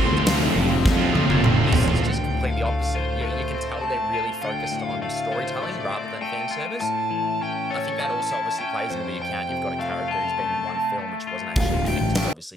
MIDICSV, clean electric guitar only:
0, 0, Header, 1, 2, 480
1, 0, Start_track
1, 0, Key_signature, -1, "minor"
1, 0, Tempo, 594648
1, 1651, Time_signature, 4, 2, 24, 8
1, 9952, End_track
2, 0, Start_track
2, 0, Title_t, "Clean electric guitar"
2, 0, Program_c, 0, 27
2, 1652, Note_on_c, 0, 38, 70
2, 1895, Note_on_c, 0, 45, 63
2, 2134, Note_on_c, 0, 57, 67
2, 2379, Note_on_c, 0, 65, 71
2, 2606, Note_off_c, 0, 57, 0
2, 2609, Note_on_c, 0, 57, 69
2, 2851, Note_off_c, 0, 38, 0
2, 2862, Note_on_c, 0, 60, 67
2, 3093, Note_off_c, 0, 45, 0
2, 3094, Note_off_c, 0, 57, 0
2, 3097, Note_on_c, 0, 57, 68
2, 3327, Note_off_c, 0, 65, 0
2, 3336, Note_on_c, 0, 65, 68
2, 3577, Note_on_c, 0, 38, 75
2, 3809, Note_on_c, 0, 45, 67
2, 4046, Note_off_c, 0, 57, 0
2, 4049, Note_on_c, 0, 57, 70
2, 4057, Note_off_c, 0, 60, 0
2, 4281, Note_off_c, 0, 65, 0
2, 4290, Note_on_c, 0, 65, 73
2, 4531, Note_off_c, 0, 57, 0
2, 4534, Note_on_c, 0, 57, 69
2, 4771, Note_on_c, 0, 60, 65
2, 4776, Note_off_c, 0, 38, 0
2, 5010, Note_off_c, 0, 57, 0
2, 5012, Note_off_c, 0, 45, 0
2, 5014, Note_on_c, 0, 57, 73
2, 5244, Note_off_c, 0, 65, 0
2, 5253, Note_on_c, 0, 65, 71
2, 5493, Note_off_c, 0, 60, 0
2, 5493, Note_off_c, 0, 65, 0
2, 5502, Note_on_c, 0, 45, 72
2, 5737, Note_on_c, 0, 52, 67
2, 5981, Note_off_c, 0, 57, 0
2, 5985, Note_on_c, 0, 61, 75
2, 6219, Note_on_c, 0, 69, 71
2, 6455, Note_off_c, 0, 61, 0
2, 6465, Note_on_c, 0, 61, 66
2, 6699, Note_off_c, 0, 45, 0
2, 6709, Note_on_c, 0, 64, 67
2, 6936, Note_off_c, 0, 52, 0
2, 6938, Note_off_c, 0, 61, 0
2, 6948, Note_on_c, 0, 61, 75
2, 7182, Note_off_c, 0, 61, 0
2, 7182, Note_off_c, 0, 64, 0
2, 7190, Note_on_c, 0, 41, 65
2, 7412, Note_off_c, 0, 41, 0
2, 7422, Note_on_c, 0, 41, 77
2, 7661, Note_on_c, 0, 48, 65
2, 7899, Note_on_c, 0, 57, 69
2, 8133, Note_off_c, 0, 69, 0
2, 8137, Note_on_c, 0, 65, 71
2, 8374, Note_off_c, 0, 57, 0
2, 8377, Note_on_c, 0, 57, 72
2, 8615, Note_on_c, 0, 60, 66
2, 8620, Note_off_c, 0, 41, 0
2, 8859, Note_off_c, 0, 57, 0
2, 8860, Note_off_c, 0, 48, 0
2, 8862, Note_on_c, 0, 57, 66
2, 9095, Note_off_c, 0, 65, 0
2, 9098, Note_on_c, 0, 65, 74
2, 9342, Note_on_c, 0, 38, 73
2, 9366, Note_off_c, 0, 60, 0
2, 9577, Note_on_c, 0, 45, 62
2, 9817, Note_off_c, 0, 57, 0
2, 9821, Note_on_c, 0, 57, 70
2, 9952, Note_off_c, 0, 38, 0
2, 9952, Note_off_c, 0, 45, 0
2, 9952, Note_off_c, 0, 57, 0
2, 9952, Note_off_c, 0, 65, 0
2, 9952, End_track
0, 0, End_of_file